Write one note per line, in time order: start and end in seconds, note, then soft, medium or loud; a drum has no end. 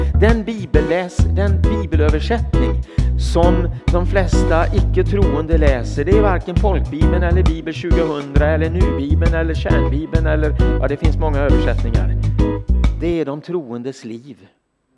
0.00 0.10 C#2 medium
0.14 0.28 D#2 medium
0.14 0.20 B2 medium
0.29 kick loud
0.29 cross-stick loud
0.29 closed hi-hat loud
0.58 0.65 B2 medium
0.58 closed hi-hat soft
0.74 0.86 F#3 medium
0.74 0.86 B3 medium
0.74 0.90 D#4 medium
0.74 0.86 D#4 medium
0.74 0.90 F#4 medium
0.74 0.91 B4 medium
0.74 kick medium
0.74 open hi-hat medium
1.03 closed hi-hat soft
1.19 1.84 E2 loud
1.19 kick loud
1.19 closed hi-hat medium
1.47 1.54 E2 medium
1.47 1.54 B2 medium
1.47 closed hi-hat medium
1.64 1.75 G#3 medium
1.64 1.75 B3 medium
1.64 1.80 E4 medium
1.64 1.75 E4 medium
1.64 1.80 G#4 medium
1.64 1.80 B4 medium
1.64 kick loud
1.64 closed hi-hat medium
1.92 2.09 E2 medium
1.92 closed hi-hat soft
2.09 2.48 C#2 medium
2.09 kick loud
2.09 cross-stick medium
2.09 closed hi-hat medium
2.37 2.44 E2 medium
2.37 2.44 B2 medium
2.37 closed hi-hat medium
2.53 2.79 B1 medium
2.53 2.64 G#3 medium
2.53 2.64 B3 medium
2.53 2.69 E4 medium
2.53 2.65 E4 medium
2.53 2.70 G#4 medium
2.53 2.70 B4 loud
2.53 kick medium
2.53 closed hi-hat medium
2.83 closed hi-hat soft
2.98 3.38 B1 medium
2.98 kick loud
2.98 closed hi-hat medium
3.27 3.33 B2 medium
3.27 closed hi-hat soft
3.43 3.69 G#1 medium
3.43 3.54 F#3 medium
3.43 3.54 B3 medium
3.43 3.59 D#4 medium
3.43 3.55 D#4 medium
3.43 3.59 F#4 medium
3.43 3.60 B4 medium
3.43 kick medium
3.43 closed hi-hat medium
3.72 3.78 B2 medium
3.88 4.27 F#1 medium
3.88 kick loud
3.88 cross-stick loud
3.88 closed hi-hat loud
4.17 4.23 B2 medium
4.17 closed hi-hat soft
4.32 4.72 F#1 medium
4.32 4.44 F#3 medium
4.32 4.44 B3 medium
4.32 4.48 D#4 medium
4.32 4.44 D#4 medium
4.32 4.49 F#4 medium
4.32 4.49 B4 medium
4.32 kick medium
4.32 open hi-hat medium
4.62 cross-stick medium
4.78 5.42 G#1 loud
4.78 kick loud
4.78 closed hi-hat medium
5.06 5.12 G#2 medium
5.06 5.12 D#3 medium
5.06 closed hi-hat medium
5.22 5.33 G#3 medium
5.22 5.33 B3 medium
5.22 5.38 D#4 medium
5.22 5.34 D#4 medium
5.22 5.38 G#4 medium
5.22 5.39 B4 medium
5.22 kick loud
5.22 closed hi-hat medium
5.51 5.68 B1 medium
5.51 closed hi-hat soft
5.67 6.07 G#1 medium
5.67 kick loud
5.67 cross-stick medium
5.67 closed hi-hat medium
5.96 6.02 G#2 medium
5.96 6.02 D#3 medium
5.96 closed hi-hat medium
6.12 6.37 G#1 medium
6.12 6.23 G#3 medium
6.12 6.23 B3 medium
6.12 6.23 D#4 medium
6.12 6.28 D#4 medium
6.12 6.28 G#4 medium
6.12 6.29 B4 loud
6.12 kick medium
6.12 closed hi-hat medium
6.41 closed hi-hat soft
6.56 6.82 B1 medium
6.56 kick loud
6.56 closed hi-hat medium
6.85 6.92 B2 medium
6.85 closed hi-hat medium
7.01 7.27 C#2 loud
7.01 7.12 F#3 medium
7.01 7.12 B3 medium
7.01 7.17 D#4 medium
7.01 7.13 D#4 medium
7.01 7.18 F#4 medium
7.01 7.18 B4 medium
7.01 kick medium
7.01 closed hi-hat medium
7.30 7.45 D#2 medium
7.30 7.36 B2 medium
7.30 closed hi-hat soft
7.46 kick loud
7.46 cross-stick loud
7.46 closed hi-hat medium
7.75 7.81 B2 medium
7.75 closed hi-hat medium
7.91 8.02 F#3 medium
7.91 8.03 B3 medium
7.91 8.07 D#4 medium
7.91 8.03 D#4 medium
7.91 8.07 F#4 medium
7.91 8.08 B4 medium
7.91 kick medium
7.91 open hi-hat medium
8.20 cross-stick medium
8.20 closed hi-hat soft
8.36 9.00 E2 loud
8.36 kick loud
8.36 closed hi-hat medium
8.64 8.71 E2 medium
8.64 8.71 B2 medium
8.64 closed hi-hat soft
8.80 8.92 G#3 medium
8.80 8.92 B3 medium
8.80 8.96 E4 medium
8.80 8.92 E4 medium
8.80 8.97 G#4 medium
8.80 8.97 B4 medium
8.80 kick medium
8.80 closed hi-hat medium
9.10 9.26 E2 medium
9.10 closed hi-hat soft
9.26 9.65 C#2 medium
9.26 kick loud
9.26 cross-stick medium
9.26 closed hi-hat medium
9.54 9.61 E2 medium
9.54 9.61 B2 medium
9.54 closed hi-hat medium
9.70 9.96 B1 medium
9.70 9.81 G#3 medium
9.70 9.82 B3 medium
9.70 9.86 E4 medium
9.70 9.82 E4 medium
9.70 9.86 G#4 medium
9.70 9.87 B4 loud
9.70 kick medium
9.70 closed hi-hat medium
10.15 10.55 B1 medium
10.15 kick loud
10.15 closed hi-hat medium
10.44 10.50 B2 medium
10.44 closed hi-hat medium
10.59 10.85 G#1 medium
10.59 10.71 F#3 medium
10.59 10.71 B3 medium
10.59 10.75 D#4 medium
10.59 10.71 D#4 medium
10.59 10.76 F#4 medium
10.59 10.76 B4 medium
10.59 kick medium
10.59 closed hi-hat medium
10.89 10.95 B2 medium
10.89 closed hi-hat soft
11.05 11.44 F#1 medium
11.05 kick loud
11.05 cross-stick loud
11.05 closed hi-hat medium
11.33 11.40 B2 medium
11.33 closed hi-hat medium
11.49 11.89 F#1 medium
11.49 11.61 F#3 medium
11.49 11.61 B3 medium
11.49 11.65 D#4 medium
11.49 11.61 D#4 medium
11.49 11.66 F#4 medium
11.49 11.66 B4 medium
11.49 kick medium
11.49 open hi-hat medium
11.78 cross-stick medium
11.78 closed hi-hat soft
11.95 12.59 G#1 loud
11.95 kick loud
11.95 closed hi-hat medium
12.23 12.30 G#2 medium
12.23 12.29 D#3 medium
12.23 cross-stick medium
12.23 closed hi-hat soft
12.39 12.50 G#3 medium
12.39 12.50 B3 medium
12.39 12.55 D#4 medium
12.39 12.51 D#4 medium
12.39 12.55 G#4 medium
12.39 12.56 B4 medium
12.39 kick medium
12.39 closed hi-hat medium
12.68 12.85 B1 medium
12.68 closed hi-hat soft
12.84 13.13 G#1 medium
12.84 kick loud
12.84 cross-stick medium
12.84 closed hi-hat medium